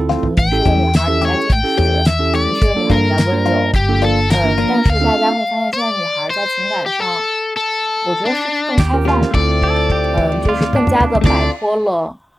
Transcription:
0.00 0.16 D2 loud
0.00 0.32 C4 medium
0.00 0.33 E4 medium
0.00 0.33 F4 medium
0.00 0.33 A4 medium
0.09 0.27 F3 medium
0.09 0.27 A3 medium
0.09 0.27 C4 medium
0.09 0.27 F4 medium
0.09 snare soft
0.23 floor tom medium
0.37 0.60 A1 medium
0.37 0.96 G5 medium
0.37 kick loud
0.37 closed hi-hat medium
0.52 0.89 C#4 medium
0.52 0.89 E4 medium
0.52 0.89 G4 medium
0.52 0.89 A4 medium
0.65 1.33 E2 medium
0.65 0.83 E3 medium
0.65 0.83 A3 medium
0.65 0.83 C#4 medium
0.65 0.83 G4 medium
0.65 kick medium
0.65 closed hi-hat medium
0.94 1.24 E5 medium
0.94 snare loud
0.94 closed hi-hat medium
0.94 tambourine loud
1.07 1.45 C#4 medium
1.07 1.45 E4 medium
1.07 1.45 G4 medium
1.07 1.45 A4 medium
1.22 1.39 E3 medium
1.22 1.39 A3 medium
1.22 1.39 C#4 medium
1.22 1.39 G4 medium
1.22 1.52 C#5 medium
1.22 closed hi-hat medium
1.50 1.61 A1 medium
1.50 1.77 G5 medium
1.50 kick medium
1.50 closed hi-hat medium
1.63 2.01 C#4 medium
1.63 2.01 E4 medium
1.63 2.01 G4 medium
1.63 2.01 A4 medium
1.78 2.46 E2 loud
1.78 1.95 E3 medium
1.78 1.95 A3 medium
1.78 1.95 C#4 medium
1.78 1.95 G4 medium
1.78 2.07 G5 loud
1.78 closed hi-hat medium
2.05 2.35 E5 medium
2.05 snare loud
2.05 closed hi-hat medium
2.05 tambourine loud
2.19 2.56 C#4 medium
2.19 2.57 E4 medium
2.19 2.57 G4 medium
2.19 2.57 A4 medium
2.34 2.51 E3 medium
2.34 2.51 A3 medium
2.34 2.51 C#4 medium
2.34 2.51 G4 medium
2.34 2.92 D5 loud
2.34 closed hi-hat medium
2.62 2.73 G1 medium
2.62 kick loud
2.62 closed hi-hat medium
2.76 3.13 A#3 medium
2.76 3.13 D4 medium
2.76 3.13 F4 medium
2.76 3.13 A4 medium
2.90 3.75 G2 loud
2.90 3.07 F3 medium
2.90 3.07 A#3 medium
2.90 3.07 D4 medium
2.90 3.07 F4 medium
2.90 3.70 A#4 medium
2.90 kick medium
2.90 closed hi-hat medium
3.18 snare loud
3.18 closed hi-hat medium
3.18 tambourine loud
3.32 3.69 A#3 medium
3.32 3.69 D4 medium
3.32 3.69 F4 medium
3.32 3.69 C5 medium
3.46 3.63 F3 medium
3.46 3.63 A#3 medium
3.46 3.63 D4 medium
3.46 3.63 F4 medium
3.46 closed hi-hat medium
3.73 4.64 G1 loud
3.73 4.04 G4 medium
3.73 kick medium
3.73 closed hi-hat medium
3.88 4.25 A#3 medium
3.88 4.25 D4 medium
3.88 4.26 F4 medium
3.88 4.26 A4 medium
4.02 4.20 F3 medium
4.02 4.19 A#3 medium
4.02 4.19 D4 medium
4.02 4.19 F4 medium
4.02 4.29 A4 medium
4.02 closed hi-hat medium
4.30 4.88 A#4 medium
4.30 snare loud
4.30 closed hi-hat medium
4.30 tambourine loud
4.44 4.81 A#3 medium
4.44 4.81 D4 medium
4.44 4.81 F4 medium
4.44 4.81 A#4 medium
4.58 4.76 F3 medium
4.58 4.75 A#3 medium
4.58 4.75 D4 medium
4.58 4.75 F4 medium
4.58 closed hi-hat medium
4.85 5.08 D2 medium
4.85 kick loud
4.85 closed hi-hat medium
4.85 crash medium
4.90 5.69 F5 loud
5.00 5.31 C4 medium
5.00 5.31 D4 medium
5.00 5.31 F4 medium
5.00 5.31 A4 medium
5.73 6.26 D5 loud
6.30 6.82 C5 medium
6.86 7.00 G4 medium
7.00 7.52 A4 loud
7.57 8.22 A4 medium
8.25 8.78 D4 medium
8.78 9.23 D#2 medium
8.78 9.06 G4 medium
8.78 kick medium
8.78 snare loud
8.78 closed hi-hat medium
8.78 tambourine loud
8.92 9.29 C#4 medium
8.92 9.29 F4 medium
8.92 9.30 G4 medium
8.92 9.30 A#4 medium
9.05 9.23 A#3 medium
9.05 9.23 C#4 medium
9.05 9.34 F4 medium
9.05 9.23 G4 medium
9.05 snare medium
9.22 snare medium
9.31 11.14 D2 medium
9.31 11.21 A3 medium
9.31 11.13 C4 medium
9.31 11.14 E4 medium
9.31 kick loud
9.31 crash medium
9.35 11.27 C4 medium
9.35 11.15 F4 medium
9.35 11.15 A4 medium
9.35 11.14 D5 medium
9.62 9.90 A4 medium
9.62 kick medium
9.62 crash soft
9.76 crash soft
9.90 10.45 G4 medium
9.90 kick medium
9.90 crash soft
10.04 crash soft
10.17 kick medium
10.17 crash medium
10.32 crash soft
10.45 10.74 F4 medium
10.45 kick medium
10.45 crash soft
10.61 snare medium
10.73 11.18 D4 loud
10.73 high tom medium
10.87 mid tom loud
11.01 mid tom loud
11.15 floor tom loud
11.21 11.48 D2 medium
11.21 11.48 A3 medium
11.21 11.47 C4 medium
11.21 11.48 E4 medium
11.21 kick loud
11.21 snare loud
11.21 crash loud
11.26 11.51 C4 medium
11.26 11.50 D4 loud
11.26 11.49 F4 medium
11.26 11.49 A4 medium
11.26 11.49 D5 medium
11.33 11.54 F4 medium

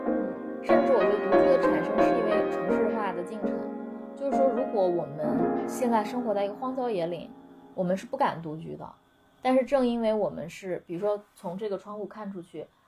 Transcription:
0.00 0.65 C3 medium
0.00 0.06 A#3 soft
0.00 0.06 C4 soft
0.00 0.07 D#4 soft
0.00 0.70 F4 soft
0.00 0.70 G4 medium
0.00 0.32 C5 medium
0.00 0.69 C#5 medium
0.00 0.71 D#5 medium
0.06 0.67 A#3 soft
0.06 0.68 C4 soft
0.06 0.68 D#4 soft
0.69 2.64 D#2 medium
0.69 0.99 F4 medium
0.69 0.99 C#5 medium
1.00 1.31 G4 medium
1.00 1.33 D#5 medium
1.32 1.96 F3 soft
1.32 1.96 G3 soft
1.32 1.63 D#4 soft
1.32 1.63 F4 medium
1.32 1.63 C#5 medium
1.63 1.96 D#4 soft
1.63 1.99 C5 medium
1.97 2.65 F3 soft
1.97 2.66 G3 soft
1.97 2.66 D#4 soft
1.97 2.31 F4 medium
1.97 2.34 C#5 medium
2.31 2.66 G4 soft
2.31 2.68 D#5 medium
2.68 5.29 A#2 soft
2.68 3.42 C#4 soft
2.68 4.28 A#4 soft
3.43 4.29 G#3 soft
3.43 4.29 A#3 soft
3.43 4.29 C#4 soft
4.32 5.30 G#3 soft
4.32 5.30 A#3 soft
4.32 5.30 C#4 soft
4.32 4.55 F5 soft
4.57 5.29 D#5 soft
5.23 9.43 A#1 soft
5.23 9.47 F2 soft
5.32 9.51 C#3 soft
5.32 9.55 A#3 soft
5.39 9.59 F4 soft
5.39 9.62 G#4 soft

